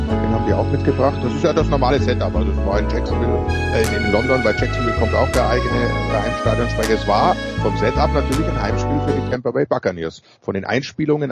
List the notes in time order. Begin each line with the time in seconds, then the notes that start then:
Already playing: A3 B3 D4 F#4 A4 F#5
0.08 F#1 F#3 A3 C#4 E4 G#4 G#5 E6
0.13 G#4
0.49 F#1
0.85 F#3 A3 E4 G#4
1.22 F#3 A3 E4 G#4
1.61 A1
1.96 F#1 F#3 A3 E4 G#4
2.33 C#2 F#3 A3 E4 G#4
2.57 E4 C#5
2.71 B1 F#3 A3 D#4 E4 G#4 B4
2.95 C#4 A4
3.07 E1 D#3 E3 G#3 B3 D#4 F#4 F#5 D#6
3.12 F#4 G#4
3.48 E1 G#5
3.83 E3 G#3 D#4 F#4 F#5, clap
4.21 E3 G#3 F#4
4.59 G#1 E5
4.96 E1 E3 G#3 F#4
5.33 B1 E3 G#3 D#4 F#4 C#5, clap
5.69 A1 A3 B3 C#4 D#4 B4 D#5 C#6
5.74 G#4 G#5
6.08 A3 C#4 D#4 G#4 D#5
6.45 A1
6.83 A3 C#4 D#4 G#4 C#5, clap
7.20 A3 C#4 D#4
7.58 A1 A4
7.95 C#2 A3 C#4 D#4
8.32 A1 A3 C#4 D#4, clap
8.68 G1 G3 B3 D4 F#4 F#5 A5 B5
8.73 A4
9.07 G3 B3 F#4 A4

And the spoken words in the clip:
den haben die auch mitgebracht. Das ist ja das normale Setup, also es war in Jacksonville, äh, in, in London, bei Jacksonville kommt auch der eigene äh, Heimstadionsprecher. Es war vom Setup natürlich ein Heimspiel für die Tampa Bay Buccaneers, von den Einspielungen